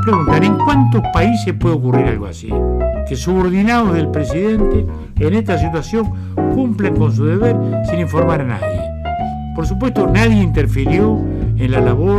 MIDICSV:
0, 0, Header, 1, 4, 480
1, 0, Start_track
1, 0, Key_signature, 4, "minor"
1, 0, Tempo, 446761
1, 279, Time_signature, 4, 2, 24, 8
1, 13081, End_track
2, 0, Start_track
2, 0, Title_t, "Upright piano"
2, 0, Program_c, 0, 0
2, 0, Note_on_c, 0, 88, 98
2, 120, Note_off_c, 0, 88, 0
2, 138, Note_on_c, 0, 85, 92
2, 281, Note_off_c, 0, 85, 0
2, 287, Note_on_c, 0, 51, 66
2, 293, Note_on_c, 0, 56, 57
2, 296, Note_on_c, 0, 61, 61
2, 300, Note_on_c, 0, 66, 68
2, 315, Note_on_c, 0, 83, 76
2, 577, Note_off_c, 0, 51, 0
2, 580, Note_off_c, 0, 56, 0
2, 581, Note_off_c, 0, 61, 0
2, 583, Note_off_c, 0, 66, 0
2, 614, Note_off_c, 0, 83, 0
2, 641, Note_on_c, 0, 82, 78
2, 772, Note_off_c, 0, 82, 0
2, 804, Note_on_c, 0, 80, 64
2, 1098, Note_off_c, 0, 80, 0
2, 1121, Note_on_c, 0, 78, 79
2, 1252, Note_off_c, 0, 78, 0
2, 1275, Note_on_c, 0, 77, 65
2, 1460, Note_off_c, 0, 77, 0
2, 2066, Note_on_c, 0, 49, 61
2, 2067, Note_on_c, 0, 54, 62
2, 2068, Note_on_c, 0, 59, 59
2, 2072, Note_on_c, 0, 64, 56
2, 2075, Note_on_c, 0, 68, 71
2, 2193, Note_off_c, 0, 49, 0
2, 2194, Note_off_c, 0, 54, 0
2, 2194, Note_off_c, 0, 59, 0
2, 2196, Note_off_c, 0, 64, 0
2, 2198, Note_off_c, 0, 68, 0
2, 2692, Note_on_c, 0, 54, 54
2, 2695, Note_on_c, 0, 59, 46
2, 2699, Note_on_c, 0, 64, 39
2, 2699, Note_on_c, 0, 68, 51
2, 2979, Note_off_c, 0, 54, 0
2, 2980, Note_off_c, 0, 59, 0
2, 2982, Note_off_c, 0, 64, 0
2, 2982, Note_off_c, 0, 68, 0
2, 3012, Note_on_c, 0, 76, 69
2, 3157, Note_off_c, 0, 76, 0
2, 3174, Note_on_c, 0, 75, 51
2, 3612, Note_off_c, 0, 75, 0
2, 4128, Note_on_c, 0, 54, 46
2, 4131, Note_on_c, 0, 59, 41
2, 4133, Note_on_c, 0, 64, 38
2, 4138, Note_on_c, 0, 69, 44
2, 4416, Note_off_c, 0, 54, 0
2, 4418, Note_off_c, 0, 59, 0
2, 4419, Note_off_c, 0, 64, 0
2, 4422, Note_off_c, 0, 69, 0
2, 4466, Note_on_c, 0, 75, 51
2, 4604, Note_off_c, 0, 75, 0
2, 4618, Note_on_c, 0, 73, 62
2, 4930, Note_on_c, 0, 55, 46
2, 4930, Note_on_c, 0, 65, 46
2, 4933, Note_on_c, 0, 60, 45
2, 4933, Note_on_c, 0, 67, 54
2, 5055, Note_off_c, 0, 73, 0
2, 5065, Note_off_c, 0, 55, 0
2, 5065, Note_off_c, 0, 65, 0
2, 5067, Note_off_c, 0, 60, 0
2, 5067, Note_off_c, 0, 67, 0
2, 5890, Note_on_c, 0, 77, 63
2, 6036, Note_off_c, 0, 77, 0
2, 6056, Note_on_c, 0, 80, 57
2, 6493, Note_off_c, 0, 80, 0
2, 6846, Note_on_c, 0, 61, 52
2, 6848, Note_on_c, 0, 56, 56
2, 6849, Note_on_c, 0, 51, 60
2, 6852, Note_on_c, 0, 66, 70
2, 6983, Note_off_c, 0, 61, 0
2, 6984, Note_off_c, 0, 51, 0
2, 6984, Note_off_c, 0, 56, 0
2, 6986, Note_off_c, 0, 66, 0
2, 7336, Note_on_c, 0, 51, 51
2, 7343, Note_on_c, 0, 56, 45
2, 7347, Note_on_c, 0, 61, 41
2, 7350, Note_on_c, 0, 68, 49
2, 7468, Note_off_c, 0, 51, 0
2, 7471, Note_off_c, 0, 56, 0
2, 7474, Note_off_c, 0, 61, 0
2, 7475, Note_off_c, 0, 68, 0
2, 7965, Note_on_c, 0, 49, 47
2, 7967, Note_on_c, 0, 64, 58
2, 7968, Note_on_c, 0, 54, 46
2, 7968, Note_on_c, 0, 59, 48
2, 8255, Note_off_c, 0, 49, 0
2, 8256, Note_off_c, 0, 54, 0
2, 8256, Note_off_c, 0, 64, 0
2, 8257, Note_off_c, 0, 59, 0
2, 8297, Note_on_c, 0, 76, 56
2, 8439, Note_off_c, 0, 76, 0
2, 8469, Note_on_c, 0, 75, 71
2, 8770, Note_on_c, 0, 49, 52
2, 8771, Note_off_c, 0, 75, 0
2, 8772, Note_on_c, 0, 54, 47
2, 8779, Note_on_c, 0, 64, 62
2, 8781, Note_on_c, 0, 59, 47
2, 8781, Note_on_c, 0, 72, 71
2, 8905, Note_off_c, 0, 49, 0
2, 8906, Note_off_c, 0, 54, 0
2, 8910, Note_off_c, 0, 59, 0
2, 8910, Note_off_c, 0, 64, 0
2, 8922, Note_off_c, 0, 72, 0
2, 8934, Note_on_c, 0, 73, 49
2, 9243, Note_off_c, 0, 73, 0
2, 9262, Note_on_c, 0, 75, 78
2, 9402, Note_off_c, 0, 75, 0
2, 9427, Note_on_c, 0, 76, 53
2, 9725, Note_on_c, 0, 77, 70
2, 9729, Note_off_c, 0, 76, 0
2, 9873, Note_off_c, 0, 77, 0
2, 9887, Note_on_c, 0, 78, 55
2, 10696, Note_on_c, 0, 49, 61
2, 10697, Note_on_c, 0, 59, 51
2, 10700, Note_on_c, 0, 64, 65
2, 10701, Note_on_c, 0, 54, 50
2, 10828, Note_off_c, 0, 49, 0
2, 10829, Note_off_c, 0, 59, 0
2, 10830, Note_off_c, 0, 64, 0
2, 10831, Note_off_c, 0, 54, 0
2, 11279, Note_off_c, 0, 78, 0
2, 11665, Note_on_c, 0, 51, 56
2, 11665, Note_on_c, 0, 56, 44
2, 11669, Note_on_c, 0, 61, 46
2, 11670, Note_on_c, 0, 66, 61
2, 12258, Note_off_c, 0, 51, 0
2, 12258, Note_off_c, 0, 56, 0
2, 12260, Note_off_c, 0, 61, 0
2, 12260, Note_off_c, 0, 66, 0
2, 12621, Note_on_c, 0, 59, 63
2, 12625, Note_on_c, 0, 54, 70
2, 12631, Note_on_c, 0, 68, 78
2, 12634, Note_on_c, 0, 64, 58
2, 12751, Note_off_c, 0, 59, 0
2, 12753, Note_off_c, 0, 54, 0
2, 12756, Note_off_c, 0, 68, 0
2, 12758, Note_off_c, 0, 64, 0
2, 13081, End_track
3, 0, Start_track
3, 0, Title_t, "Upright bass"
3, 0, Program_c, 1, 32
3, 0, Note_on_c, 1, 43, 85
3, 266, Note_off_c, 1, 43, 0
3, 290, Note_on_c, 1, 44, 70
3, 750, Note_off_c, 1, 44, 0
3, 769, Note_on_c, 1, 46, 80
3, 1068, Note_off_c, 1, 46, 0
3, 1244, Note_on_c, 1, 44, 75
3, 1707, Note_off_c, 1, 44, 0
3, 1726, Note_on_c, 1, 47, 92
3, 2188, Note_off_c, 1, 47, 0
3, 2196, Note_on_c, 1, 40, 59
3, 2662, Note_off_c, 1, 40, 0
3, 2667, Note_on_c, 1, 35, 63
3, 3137, Note_off_c, 1, 35, 0
3, 3152, Note_on_c, 1, 37, 59
3, 3620, Note_off_c, 1, 37, 0
3, 3638, Note_on_c, 1, 39, 66
3, 4103, Note_off_c, 1, 39, 0
3, 4130, Note_on_c, 1, 42, 68
3, 4589, Note_off_c, 1, 42, 0
3, 4594, Note_on_c, 1, 40, 72
3, 4899, Note_off_c, 1, 40, 0
3, 5085, Note_on_c, 1, 41, 66
3, 5240, Note_off_c, 1, 41, 0
3, 5240, Note_on_c, 1, 39, 51
3, 5387, Note_off_c, 1, 39, 0
3, 5394, Note_on_c, 1, 36, 49
3, 5544, Note_off_c, 1, 36, 0
3, 5548, Note_on_c, 1, 43, 79
3, 6007, Note_off_c, 1, 43, 0
3, 6014, Note_on_c, 1, 40, 71
3, 6491, Note_off_c, 1, 40, 0
3, 6503, Note_on_c, 1, 42, 75
3, 6976, Note_off_c, 1, 42, 0
3, 6990, Note_on_c, 1, 44, 68
3, 7459, Note_off_c, 1, 44, 0
3, 7471, Note_on_c, 1, 45, 83
3, 7940, Note_off_c, 1, 45, 0
3, 7950, Note_on_c, 1, 45, 70
3, 8416, Note_off_c, 1, 45, 0
3, 8423, Note_on_c, 1, 42, 70
3, 8895, Note_off_c, 1, 42, 0
3, 8911, Note_on_c, 1, 43, 64
3, 9380, Note_off_c, 1, 43, 0
3, 9392, Note_on_c, 1, 39, 68
3, 9860, Note_off_c, 1, 39, 0
3, 9872, Note_on_c, 1, 38, 69
3, 10340, Note_off_c, 1, 38, 0
3, 10347, Note_on_c, 1, 35, 69
3, 10818, Note_off_c, 1, 35, 0
3, 10827, Note_on_c, 1, 33, 70
3, 11298, Note_off_c, 1, 33, 0
3, 11324, Note_on_c, 1, 32, 71
3, 11787, Note_off_c, 1, 32, 0
3, 11795, Note_on_c, 1, 30, 73
3, 12259, Note_off_c, 1, 30, 0
3, 12265, Note_on_c, 1, 33, 76
3, 12737, Note_off_c, 1, 33, 0
3, 12743, Note_on_c, 1, 32, 71
3, 13081, Note_off_c, 1, 32, 0
3, 13081, End_track
4, 0, Start_track
4, 0, Title_t, "Muted upright bass strokes"
4, 1100, Note_on_c, 9, 29, 38
4, 1208, Note_off_c, 9, 29, 0
4, 4929, Note_on_c, 9, 29, 30
4, 5036, Note_off_c, 9, 29, 0
4, 13081, End_track
0, 0, End_of_file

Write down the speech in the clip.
preguntar en cuántos países puede ocurrir algo así. Que subordinados del presidente en esta situación cumplan con su deber sin informar a nadie. Por supuesto, nadie interfirió en la labor